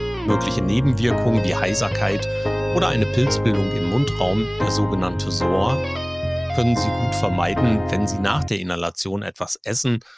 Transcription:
0.00 0.25 A#1 loud
0.00 1.12 A#2 medium
0.00 0.29 A#3 medium
0.00 0.29 C#4 medium
0.00 0.29 F4 medium
0.00 0.26 G#4 medium
0.00 0.30 A#4 medium
0.00 1.12 C#5 medium
0.29 0.54 A#1 loud
0.29 0.86 A#3 loud
0.29 0.87 C#4 medium
0.29 0.87 F4 medium
0.29 0.87 A#4 medium
0.29 0.87 C5 loud
0.56 0.81 C2 medium
0.84 1.08 G1 medium
1.10 1.87 G#1 loud
1.10 1.87 G#2 medium
1.10 1.87 C3 medium
1.10 1.87 G#3 loud
1.10 1.87 D#4 medium
1.10 1.87 G#4 medium
1.10 1.87 D#5 loud
1.38 1.53 C5 loud
1.54 1.92 C#5 medium
1.91 2.41 G#1 loud
1.91 2.12 C5 loud
2.12 2.18 C#5 medium
2.20 3.30 C5 loud
2.45 2.70 G#1 loud
2.45 3.02 G#3 medium
2.45 3.03 C4 medium
2.45 3.03 D#4 medium
2.45 3.03 G#4 medium
2.45 3.03 D#5 loud
2.72 2.97 A#1 loud
2.99 3.24 G1 medium
3.26 4.03 G#1 loud
3.26 4.03 G#2 medium
3.26 4.02 G#3 medium
3.26 4.03 C4 medium
3.26 4.03 D#4 medium
3.26 4.03 G#4 medium
3.26 3.34 A#4 loud
3.26 4.03 C5 medium
3.55 4.58 G#4 medium
4.08 4.57 G#1 loud
4.60 4.88 G#1 loud
4.60 5.17 G#3 loud
4.60 5.18 C4 loud
4.60 5.18 D#4 medium
4.60 5.18 G#4 medium
4.60 5.18 C5 loud
4.88 5.13 A#1 loud
5.15 5.40 G1 loud
5.40 6.19 F1 loud
5.40 6.17 C4 loud
5.40 6.18 D#4 medium
5.40 6.18 F4 medium
5.40 6.18 G#4 loud
5.40 6.18 C5 loud
5.69 5.84 C5 loud
5.84 5.95 C#5 medium
5.95 6.51 D#5 loud
6.23 6.73 F1 loud
6.50 8.49 F5 loud
6.75 7.02 F1 loud
6.75 7.33 C4 medium
6.75 7.33 D#4 medium
6.75 7.33 F4 medium
6.75 7.33 G#4 medium
6.75 7.34 C5 medium
7.03 7.28 G1 loud
7.30 7.55 G1 loud
7.56 8.34 F1 loud
7.56 8.33 C4 medium
7.56 8.33 D#4 medium
7.56 8.33 F4 medium
7.56 8.34 G#4 medium
7.56 8.34 D#5 loud
8.38 8.49 F1 loud

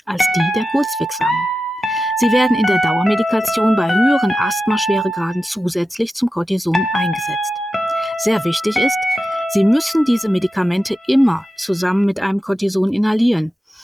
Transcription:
0.20 0.39 F#5 medium
0.40 0.61 G#5 medium
0.60 1.21 A5 medium
1.21 1.83 B5 medium
1.84 2.22 A5 medium
2.23 2.66 A5 medium
2.64 3.07 F#5 medium
3.06 3.46 E5 medium
3.48 3.89 E5 medium
3.89 4.29 F#5 medium
4.30 4.70 G#5 medium
4.70 5.47 A5 medium
6.75 6.94 A5 loud
6.95 7.12 G#5 medium
7.13 7.76 G#5 medium
7.74 8.76 E5 medium
8.76 9.17 F#5 medium
9.18 12.04 E5 medium

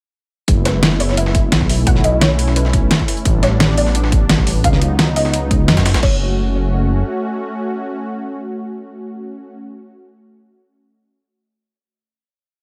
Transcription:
0.48 1.54 F#1 loud
0.48 1.68 G#3 medium
0.48 1.68 B3 medium
0.48 1.68 E4 medium
0.48 kick loud
0.48 closed hi-hat loud
0.48 closed hi-hat medium
0.65 0.98 B4 medium
0.65 snare medium
0.65 closed hi-hat medium
0.83 snare loud
0.83 closed hi-hat loud
0.83 closed hi-hat medium
0.92 snare soft
1.00 1.18 C#5 medium
1.00 closed hi-hat medium
1.00 open hi-hat medium
1.09 snare soft
1.17 1.89 E5 loud
1.17 closed hi-hat medium
1.26 snare soft
1.35 kick loud
1.35 closed hi-hat medium
1.52 1.85 B1 medium
1.52 snare loud
1.52 closed hi-hat loud
1.52 closed hi-hat medium
1.61 kick medium
1.61 snare soft
1.69 3.24 A3 medium
1.69 3.24 C#4 medium
1.69 3.24 E4 medium
1.69 open hi-hat medium
1.87 2.89 B1 loud
1.87 2.05 F#5 loud
1.87 kick loud
1.87 closed hi-hat loud
1.87 closed hi-hat medium
1.96 snare soft
2.04 2.12 D#5 loud
2.04 closed hi-hat medium
2.21 2.54 C#5 loud
2.21 snare loud
2.21 closed hi-hat loud
2.21 closed hi-hat medium
2.39 closed hi-hat medium
2.39 open hi-hat medium
2.48 snare soft
2.56 3.05 B4 medium
2.56 closed hi-hat medium
2.65 snare soft
2.73 kick loud
2.73 closed hi-hat medium
2.91 snare loud
2.91 closed hi-hat medium
2.99 kick medium
2.99 snare soft
3.08 closed hi-hat medium
3.08 open hi-hat medium
3.17 closed hi-hat soft
3.25 4.28 A1 loud
3.25 4.63 G3 medium
3.25 4.63 B3 medium
3.25 4.63 D4 medium
3.25 kick loud
3.25 closed hi-hat medium
3.43 3.75 C#5 medium
3.43 snare medium
3.43 closed hi-hat medium
3.60 snare loud
3.60 closed hi-hat medium
3.69 snare soft
3.77 4.67 D5 medium
3.77 closed hi-hat medium
3.77 open hi-hat medium
3.86 snare soft
3.95 closed hi-hat medium
4.04 snare soft
4.12 kick loud
4.12 closed hi-hat medium
4.29 4.63 A1 medium
4.29 snare loud
4.29 closed hi-hat medium
4.38 kick medium
4.38 snare soft
4.47 open hi-hat medium
4.64 5.70 C#2 loud
4.64 6.01 F#3 medium
4.64 6.02 B3 medium
4.64 6.02 D#4 medium
4.64 5.18 F5 loud
4.64 kick loud
4.64 closed hi-hat medium
4.73 snare soft
4.81 closed hi-hat medium
4.99 snare loud
4.99 closed hi-hat medium
5.16 5.49 D#5 medium
5.16 closed hi-hat medium
5.16 open hi-hat medium
5.25 snare soft
5.33 closed hi-hat medium
5.51 kick loud
5.51 closed hi-hat medium
5.68 5.96 F#2 medium
5.68 snare loud
5.68 closed hi-hat medium
5.77 kick medium
5.77 snare loud
5.77 closed hi-hat medium
5.85 snare loud
5.85 closed hi-hat medium
5.85 open hi-hat medium
5.94 6.02 G#1 medium
5.94 snare loud
5.94 closed hi-hat medium
6.03 7.03 F#1 loud
6.03 9.56 A3 medium
6.03 9.56 C#4 medium
6.03 9.56 F#4 medium
6.03 10.26 C#5 medium
6.03 kick loud
6.03 crash medium

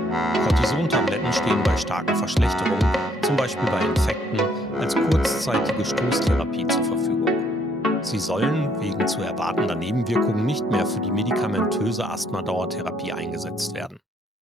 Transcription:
0.00 2.33 E3 medium
0.00 2.33 F#3 medium
0.00 2.33 F#4 medium
0.06 0.45 E2 loud
0.06 2.34 G#3 medium
0.06 2.34 B3 medium
0.35 0.47 G#3 medium
0.35 0.47 E4 medium
0.35 0.47 F#4 loud
0.50 0.76 E2 loud
0.50 kick medium
0.63 cross-stick medium
0.92 1.06 F#2 medium
0.92 1.05 G#3 medium
0.92 1.05 E4 medium
0.92 1.05 F#4 loud
1.08 cross-stick loud
1.21 1.61 E2 loud
1.36 cross-stick medium
1.50 1.62 G#3 medium
1.50 1.62 E4 medium
1.50 1.62 F#4 loud
1.65 1.77 E2 medium
1.65 kick loud
1.65 cross-stick medium
2.08 2.20 G#3 medium
2.08 2.20 E4 medium
2.08 2.20 F#4 loud
2.37 2.76 F#2 loud
2.37 4.65 C#3 medium
2.37 4.65 F#3 medium
2.37 6.94 G#3 medium
2.37 4.65 A3 medium
2.37 4.65 F#4 medium
2.37 kick loud
2.65 2.78 A3 medium
2.65 2.78 F#4 medium
2.65 2.78 G#4 loud
2.81 3.07 F#2 loud
2.81 kick medium
2.94 cross-stick medium
3.23 3.37 G#2 medium
3.23 3.35 A3 medium
3.23 3.35 F#4 medium
3.23 3.35 G#4 loud
3.38 cross-stick loud
3.52 3.91 F#2 loud
3.67 cross-stick medium
3.81 3.93 A3 medium
3.81 3.93 F#4 medium
3.81 3.93 G#4 medium
3.96 4.08 F#2 medium
3.96 kick medium
4.10 cross-stick medium
4.38 4.51 A3 medium
4.38 4.51 F#4 medium
4.38 4.51 B4 loud
4.67 5.07 C#2 loud
4.67 6.96 C#3 medium
4.67 11.56 E3 medium
4.67 6.96 B3 medium
4.67 6.96 E4 medium
4.96 5.08 B3 medium
4.96 5.08 C#4 medium
4.96 5.08 E4 loud
5.12 5.37 C#2 loud
5.12 kick medium
5.25 cross-stick medium
5.54 5.68 D2 medium
5.54 5.66 B3 medium
5.54 5.66 C#4 medium
5.54 5.66 E4 medium
5.69 cross-stick medium
5.83 6.22 C#2 medium
5.98 cross-stick medium
6.12 6.24 B3 medium
6.12 6.24 C#4 medium
6.12 6.24 E4 medium
6.27 6.39 C#2 medium
6.27 kick medium
6.69 6.81 B3 medium
6.69 6.81 C#4 medium
6.69 6.81 E4 medium
6.98 9.27 F#3 medium
6.98 9.27 A3 medium
6.98 9.27 C#4 medium
6.98 11.56 F#4 medium
7.27 7.39 A3 medium
7.27 7.39 C#4 medium
7.27 7.39 F#4 medium
7.85 7.97 A3 medium
7.85 7.97 C#4 medium
7.85 7.97 F#4 medium
8.42 8.55 A3 medium
8.42 8.55 C#4 medium
8.42 8.55 F#4 medium
9.00 9.12 A3 medium
9.00 9.12 C#4 medium
9.00 9.12 F#4 medium
9.29 11.57 F#3 medium
9.29 11.57 G#3 medium
9.29 11.57 B3 medium
9.58 9.70 G#3 medium
9.58 9.70 E4 medium
9.58 9.70 F#4 loud
10.15 10.28 G#3 medium
10.15 10.28 E4 medium
10.15 10.28 F#4 medium
10.73 10.85 G#3 medium
10.73 10.85 E4 medium
10.73 10.85 F#4 medium
11.31 11.43 G#3 medium
11.31 11.43 E4 medium
11.31 11.43 F#4 loud
11.58 13.86 A2 medium
11.58 13.86 F#3 medium
11.58 13.86 A3 medium
11.58 13.86 C#4 medium
11.58 13.86 F#4 medium
11.58 13.86 G#4 medium
11.62 13.86 G#4 medium

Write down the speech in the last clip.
Cortisontabletten stehen bei starken Verschlechterungen, zum Beispiel bei Infekten, als kurzzeitige Stoßtherapie zur Verfügung. Sie sollen wegen zu erwartender Nebenwirkungen nicht mehr für die medikamentöse Asthma-Dauertherapie eingesetzt werden.